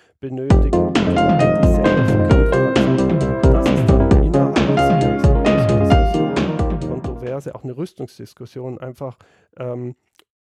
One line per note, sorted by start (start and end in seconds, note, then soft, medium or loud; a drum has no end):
0.50 0.60 F1 loud
0.50 2.29 D#3 medium
0.50 2.29 F3 medium
0.50 2.29 G#3 medium
0.50 4.07 C4 medium
0.50 2.29 F4 medium
0.50 0.66 G4 medium
0.50 kick loud
0.50 closed hi-hat medium
0.73 0.82 F2 medium
0.73 0.87 G#3 medium
0.73 0.87 C4 medium
0.73 0.88 D#4 medium
0.73 0.89 F4 medium
0.73 0.87 F4 medium
0.73 closed hi-hat medium
0.95 1.05 F1 loud
0.95 1.03 F4 medium
0.95 snare loud
0.95 closed hi-hat medium
1.07 1.16 F2 medium
1.07 1.22 D#4 medium
1.17 1.28 F1 medium
1.17 1.33 G#3 medium
1.17 1.33 C4 medium
1.17 1.33 D#4 medium
1.17 1.33 F4 medium
1.17 1.40 F5 loud
1.17 closed hi-hat medium
1.29 1.37 F4 medium
1.29 mid tom medium
1.39 1.50 F1 loud
1.39 1.56 D#4 medium
1.39 1.86 D#5 loud
1.39 closed hi-hat medium
1.63 1.73 F2 medium
1.63 1.70 G#3 medium
1.63 1.70 C4 medium
1.63 1.79 C4 medium
1.63 1.70 D#4 medium
1.63 1.70 F4 medium
1.63 kick medium
1.63 closed hi-hat medium
1.74 1.89 G#3 medium
1.74 1.89 C4 medium
1.74 1.89 D#4 medium
1.74 1.89 F4 medium
1.84 1.95 F1 loud
1.84 1.94 D#4 medium
1.84 2.27 C5 medium
1.84 snare loud
1.84 closed hi-hat medium
1.97 2.13 C4 medium
1.97 mid tom medium
2.08 2.18 F1 loud
2.08 2.16 G#3 medium
2.08 2.16 C4 medium
2.08 2.16 D#4 medium
2.08 2.16 F4 medium
2.08 closed hi-hat medium
2.08 mid tom medium
2.19 2.31 G#3 medium
2.19 2.31 C4 medium
2.19 2.31 D#4 medium
2.19 2.27 D#4 medium
2.19 2.31 F4 medium
2.30 2.40 C2 loud
2.30 4.09 G3 medium
2.30 4.09 E4 medium
2.30 2.47 G4 medium
2.30 2.51 A#4 medium
2.30 kick loud
2.30 closed hi-hat medium
2.52 2.63 C3 medium
2.52 2.68 G3 medium
2.52 2.68 C4 medium
2.52 2.68 E4 medium
2.52 2.69 F4 medium
2.52 2.68 G4 medium
2.52 3.39 C5 loud
2.52 closed hi-hat medium
2.76 2.85 C2 loud
2.76 2.84 F4 medium
2.76 snare loud
2.76 closed hi-hat medium
2.87 2.97 C3 medium
2.87 3.03 E4 medium
2.98 3.08 C2 medium
2.98 3.13 G3 medium
2.98 3.13 C4 medium
2.98 3.13 E4 medium
2.98 3.13 G4 medium
2.98 closed hi-hat medium
3.10 3.18 F4 medium
3.10 mid tom medium
3.21 3.31 C2 loud
3.21 3.37 E4 medium
3.21 closed hi-hat medium
3.43 3.53 C3 loud
3.43 3.51 G3 medium
3.43 3.51 C4 medium
3.43 3.59 C4 medium
3.43 3.51 E4 medium
3.43 3.51 A#4 medium
3.43 kick medium
3.43 closed hi-hat medium
3.55 3.69 G3 medium
3.55 3.69 C4 medium
3.55 3.69 E4 medium
3.55 3.69 G4 medium
3.66 3.76 C2 medium
3.66 3.74 E4 medium
3.66 snare loud
3.66 closed hi-hat medium
3.77 3.93 C4 medium
3.77 mid tom medium
3.89 3.98 C2 medium
3.89 3.96 G3 medium
3.89 3.96 C4 medium
3.89 3.96 E4 medium
3.89 3.96 G4 medium
3.89 kick medium
3.89 closed hi-hat medium
3.89 mid tom medium
4.00 4.11 G3 medium
4.00 4.11 C4 medium
4.00 4.11 E4 medium
4.00 4.08 E4 medium
4.00 4.11 A#4 medium
4.11 4.21 C#2 loud
4.11 5.90 G#3 medium
4.11 5.90 C#4 medium
4.11 7.68 F4 medium
4.11 4.27 G4 medium
4.11 kick loud
4.11 closed hi-hat medium
4.34 4.43 C#3 loud
4.34 4.48 G#3 medium
4.34 4.48 C#4 medium
4.34 4.50 F4 medium
4.34 4.48 F4 medium
4.34 4.48 G#4 loud
4.34 closed hi-hat medium
4.56 4.66 C#2 loud
4.56 4.64 F4 medium
4.56 snare loud
4.56 closed hi-hat medium
4.68 4.77 C#3 loud
4.68 4.83 D#4 medium
4.77 4.88 C#2 medium
4.77 4.94 G#3 medium
4.77 4.94 C#4 medium
4.77 4.94 F4 medium
4.77 4.94 G#4 medium
4.77 5.20 F5 loud
4.77 closed hi-hat medium
4.90 4.98 F4 medium
4.90 mid tom medium
5.01 5.11 C#2 loud
5.01 5.17 D#4 medium
5.01 closed hi-hat medium
5.24 5.33 C#3 loud
5.24 5.31 G#3 medium
5.24 5.31 C#4 medium
5.24 5.40 C#4 medium
5.24 5.31 F4 medium
5.24 5.31 G#4 medium
5.24 kick medium
5.24 closed hi-hat medium
5.35 5.50 G#3 medium
5.35 5.50 C#4 medium
5.35 5.50 F4 medium
5.35 5.50 A#4 medium
5.45 5.56 C#2 medium
5.45 5.54 F4 medium
5.45 5.92 D#5 medium
5.45 snare loud
5.45 closed hi-hat medium
5.58 5.73 C#4 medium
5.58 mid tom medium
5.69 5.79 C#2 loud
5.69 5.76 G#3 medium
5.69 5.76 C#4 medium
5.69 5.76 F4 medium
5.69 5.76 G#4 medium
5.69 closed hi-hat medium
5.69 mid tom medium
5.80 5.92 G#3 medium
5.80 5.92 C#4 medium
5.80 5.88 F4 medium
5.80 5.92 F4 medium
5.80 5.92 G#4 medium
5.90 6.01 D#2 loud
5.90 7.70 D#3 medium
5.90 7.70 F3 medium
5.90 7.70 G3 medium
5.90 7.70 A#3 medium
5.90 6.07 G4 medium
5.90 6.55 F5 loud
5.90 kick loud
5.90 closed hi-hat medium
6.14 6.24 D#3 medium
6.14 6.29 A#3 medium
6.14 6.29 D#4 medium
6.14 6.30 F4 medium
6.14 6.29 F4 medium
6.14 6.29 G4 medium
6.14 closed hi-hat medium
6.36 6.46 D#2 loud
6.36 6.45 F4 medium
6.36 snare loud
6.36 closed hi-hat medium
6.48 6.58 D#3 medium
6.48 6.64 D#4 medium
6.59 6.69 D#2 loud
6.59 6.74 A#3 medium
6.59 6.74 D#4 medium
6.59 6.74 F4 medium
6.59 6.74 G4 loud
6.59 kick medium
6.59 closed hi-hat medium
6.70 6.79 F4 medium
6.70 mid tom medium
6.82 6.91 D#2 loud
6.82 6.98 D#4 medium
6.82 closed hi-hat medium
7.04 7.12 A#3 medium
7.04 7.20 C#4 medium
7.04 7.12 D#4 medium
7.04 7.12 F4 medium
7.04 7.12 G4 medium
7.04 kick medium
7.04 closed hi-hat medium
7.16 7.30 A#3 medium
7.16 7.30 D#4 medium
7.16 7.30 F4 medium
7.16 7.30 A#4 medium
7.27 7.36 D#2 medium
7.27 7.35 D#4 medium
7.27 snare loud
7.27 closed hi-hat medium
7.38 7.54 C4 medium
7.38 mid tom medium
7.49 7.59 D#2 medium
7.49 7.57 A#3 medium
7.49 7.57 D#4 medium
7.49 7.57 F4 medium
7.49 7.57 G4 medium
7.49 kick medium
7.49 closed hi-hat medium
7.49 mid tom medium
7.61 7.72 A#3 medium
7.61 7.69 D#4 medium
7.61 7.72 D#4 medium
7.61 7.72 F4 medium
7.61 7.72 G4 medium